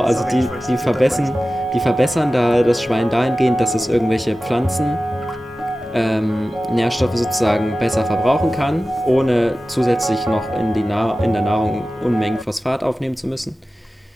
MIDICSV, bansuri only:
0, 0, Header, 1, 2, 480
1, 0, Start_track
1, 0, Tempo, 471328
1, 1370, Time_signature, 7, 2, 24, 8
1, 5686, Tempo, 467290
1, 12711, End_track
2, 0, Start_track
2, 0, Title_t, "Bansuri"
2, 0, Program_c, 0, 73
2, 0, Note_on_c, 0, 78, 79
2, 406, Note_on_c, 0, 76, 78
2, 421, Note_off_c, 0, 78, 0
2, 644, Note_on_c, 0, 78, 86
2, 659, Note_off_c, 0, 76, 0
2, 886, Note_on_c, 0, 76, 91
2, 902, Note_off_c, 0, 78, 0
2, 1132, Note_on_c, 0, 78, 72
2, 1147, Note_off_c, 0, 76, 0
2, 1367, Note_off_c, 0, 78, 0
2, 1373, Note_on_c, 0, 78, 88
2, 2091, Note_on_c, 0, 76, 84
2, 2107, Note_off_c, 0, 78, 0
2, 2217, Note_on_c, 0, 78, 85
2, 2232, Note_off_c, 0, 76, 0
2, 2335, Note_on_c, 0, 76, 75
2, 2351, Note_off_c, 0, 78, 0
2, 2464, Note_on_c, 0, 81, 93
2, 2479, Note_off_c, 0, 76, 0
2, 2569, Note_on_c, 0, 78, 77
2, 2585, Note_off_c, 0, 81, 0
2, 2695, Note_on_c, 0, 73, 74
2, 2710, Note_off_c, 0, 78, 0
2, 2824, Note_on_c, 0, 76, 83
2, 2839, Note_off_c, 0, 73, 0
2, 2946, Note_on_c, 0, 78, 67
2, 2962, Note_off_c, 0, 76, 0
2, 3059, Note_off_c, 0, 78, 0
2, 3307, Note_on_c, 0, 78, 91
2, 3781, Note_on_c, 0, 76, 86
2, 3796, Note_off_c, 0, 78, 0
2, 4006, Note_off_c, 0, 76, 0
2, 4012, Note_on_c, 0, 78, 81
2, 4250, Note_on_c, 0, 76, 93
2, 4265, Note_off_c, 0, 78, 0
2, 4491, Note_on_c, 0, 78, 73
2, 4506, Note_off_c, 0, 76, 0
2, 4721, Note_off_c, 0, 78, 0
2, 4727, Note_on_c, 0, 78, 89
2, 5406, Note_off_c, 0, 78, 0
2, 5690, Note_on_c, 0, 78, 78
2, 5858, Note_on_c, 0, 76, 66
2, 5874, Note_off_c, 0, 78, 0
2, 5934, Note_on_c, 0, 73, 76
2, 5949, Note_off_c, 0, 76, 0
2, 6413, Note_off_c, 0, 73, 0
2, 6665, Note_on_c, 0, 78, 83
2, 7107, Note_off_c, 0, 78, 0
2, 7151, Note_on_c, 0, 76, 86
2, 7384, Note_on_c, 0, 78, 91
2, 7399, Note_off_c, 0, 76, 0
2, 7631, Note_on_c, 0, 76, 100
2, 7647, Note_off_c, 0, 78, 0
2, 7877, Note_on_c, 0, 78, 80
2, 7893, Note_off_c, 0, 76, 0
2, 8094, Note_off_c, 0, 78, 0
2, 8100, Note_on_c, 0, 78, 90
2, 8778, Note_off_c, 0, 78, 0
2, 9054, Note_on_c, 0, 78, 83
2, 9291, Note_on_c, 0, 73, 76
2, 9306, Note_off_c, 0, 78, 0
2, 9773, Note_off_c, 0, 73, 0
2, 10008, Note_on_c, 0, 78, 96
2, 10486, Note_on_c, 0, 76, 97
2, 10501, Note_off_c, 0, 78, 0
2, 10728, Note_on_c, 0, 78, 88
2, 10743, Note_off_c, 0, 76, 0
2, 10972, Note_on_c, 0, 76, 98
2, 10987, Note_off_c, 0, 78, 0
2, 11219, Note_on_c, 0, 78, 74
2, 11235, Note_off_c, 0, 76, 0
2, 11272, Note_on_c, 0, 81, 59
2, 11287, Note_off_c, 0, 78, 0
2, 11330, Note_on_c, 0, 78, 81
2, 11345, Note_off_c, 0, 81, 0
2, 11447, Note_off_c, 0, 78, 0
2, 11453, Note_on_c, 0, 78, 86
2, 12128, Note_off_c, 0, 78, 0
2, 12403, Note_on_c, 0, 78, 91
2, 12645, Note_on_c, 0, 73, 86
2, 12660, Note_off_c, 0, 78, 0
2, 12711, Note_off_c, 0, 73, 0
2, 12711, End_track
0, 0, End_of_file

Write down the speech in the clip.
Also Sorry, die, die, verbessern, die verbessern da das Schwein dahingehend, dass es irgendwelche Pflanzen ähm, Nährstoffe sozusagen besser verbrauchen kann, ohne zusätzlich noch in, die Na in der Nahrung Unmengen Phosphat aufnehmen zu müssen.